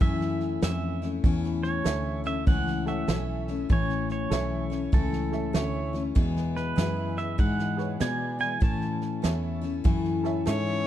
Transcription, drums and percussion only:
0.01 kick, snare
0.21 snare
0.41 snare
0.62 snare, hi-hat pedal
1.02 snare
1.24 kick, snare
1.44 snare
1.64 snare
1.85 snare, hi-hat pedal
2.25 snare
2.47 kick, snare
2.67 snare
2.87 snare
3.08 snare, hi-hat pedal
3.48 snare
3.70 kick, snare
3.90 snare
4.09 snare
4.32 snare, hi-hat pedal
4.71 snare
4.93 kick, snare
5.13 snare
5.33 snare
5.54 snare, hi-hat pedal
5.94 snare
6.16 kick, snare
6.36 snare
6.56 snare
6.78 snare, hi-hat pedal
7.17 snare
7.39 kick, snare
7.59 snare
7.79 snare
8.00 snare, hi-hat pedal
8.40 snare
8.62 kick, snare
8.82 snare
9.01 snare
9.24 snare, hi-hat pedal
9.63 snare
9.85 kick, snare
10.05 snare
10.25 snare
10.47 snare, hi-hat pedal

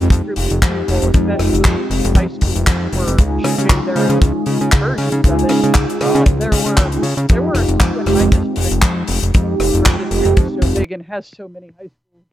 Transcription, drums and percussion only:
0.00 closed hi-hat
0.10 kick, closed hi-hat
0.36 open hi-hat
0.50 closed hi-hat
0.62 kick, clap, closed hi-hat
0.88 open hi-hat
1.02 closed hi-hat
1.14 kick, closed hi-hat
1.39 cross-stick, open hi-hat
1.55 closed hi-hat
1.64 kick, clap, closed hi-hat
1.91 open hi-hat
2.05 closed hi-hat
2.15 kick, closed hi-hat
2.41 kick, open hi-hat
2.56 closed hi-hat
2.67 kick, clap, closed hi-hat
2.93 open hi-hat
3.08 closed hi-hat
3.18 kick, closed hi-hat
3.44 cross-stick, open hi-hat
3.59 closed hi-hat
3.69 kick, clap, closed hi-hat
3.96 open hi-hat
4.10 closed hi-hat
4.22 kick, closed hi-hat
4.46 open hi-hat
4.61 closed hi-hat
4.72 kick, clap, closed hi-hat
4.98 open hi-hat
5.12 closed hi-hat
5.24 kick, closed hi-hat
5.39 closed hi-hat
5.49 cross-stick, open hi-hat
5.64 closed hi-hat
5.74 kick, clap, closed hi-hat
5.90 closed hi-hat
6.01 cross-stick, open hi-hat
6.16 closed hi-hat
6.26 kick, closed hi-hat
6.41 closed hi-hat
6.52 kick, open hi-hat
6.67 closed hi-hat
6.77 kick, clap, closed hi-hat
6.92 closed hi-hat
7.03 open hi-hat
7.18 closed hi-hat
7.29 kick, closed hi-hat
7.55 cross-stick, open hi-hat
7.69 closed hi-hat
7.80 kick, clap, closed hi-hat
8.06 cross-stick, open hi-hat
8.20 closed hi-hat
8.32 kick, closed hi-hat
8.56 open hi-hat
8.71 closed hi-hat
8.82 kick, clap, closed hi-hat
9.08 open hi-hat
9.23 closed hi-hat
9.34 kick, closed hi-hat
9.60 cross-stick, open hi-hat
9.75 closed hi-hat
9.86 kick, clap, closed hi-hat
10.11 open hi-hat
10.25 closed hi-hat
10.37 kick, closed hi-hat
10.62 kick, open hi-hat
10.76 closed hi-hat

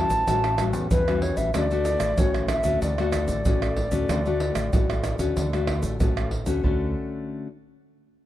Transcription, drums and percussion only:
0.10 pandeiro, shaker, surdo
0.28 pandeiro, shaker, surdo
0.44 pandeiro, tamborim, shaker
0.58 pandeiro, tamborim, shaker, surdo
0.73 pandeiro, shaker, surdo
0.91 pandeiro, shaker, surdo
1.08 pandeiro, tamborim, shaker
1.22 pandeiro
1.37 pandeiro, shaker, surdo
1.54 pandeiro, tamborim, shaker, surdo
1.71 pandeiro, shaker
1.85 pandeiro, shaker
2.00 pandeiro, tamborim, shaker
2.18 pandeiro, shaker, surdo
2.34 pandeiro, tamborim, shaker
2.48 pandeiro, tamborim, shaker
2.64 pandeiro, shaker, surdo
2.82 pandeiro, shaker, surdo
2.98 pandeiro, tamborim, shaker
3.12 pandeiro, tamborim, shaker, surdo
3.28 pandeiro, shaker, surdo
3.45 pandeiro, shaker, surdo
3.62 pandeiro, tamborim, shaker
3.76 pandeiro, surdo
3.91 pandeiro, shaker, surdo
4.09 pandeiro, tamborim, shaker, surdo
4.25 pandeiro, shaker
4.40 pandeiro
4.55 pandeiro, tamborim, shaker
4.73 pandeiro, shaker, surdo
4.90 pandeiro, tamborim, shaker
5.04 pandeiro, tamborim, shaker
5.19 pandeiro, shaker, surdo
5.37 pandeiro, shaker, surdo
5.53 pandeiro, tamborim, shaker
5.67 pandeiro, tamborim, surdo
5.83 pandeiro, shaker, surdo
6.00 pandeiro, shaker, surdo
6.17 pandeiro, tamborim, shaker
6.31 pandeiro, surdo
6.46 pandeiro, shaker, surdo
6.64 surdo

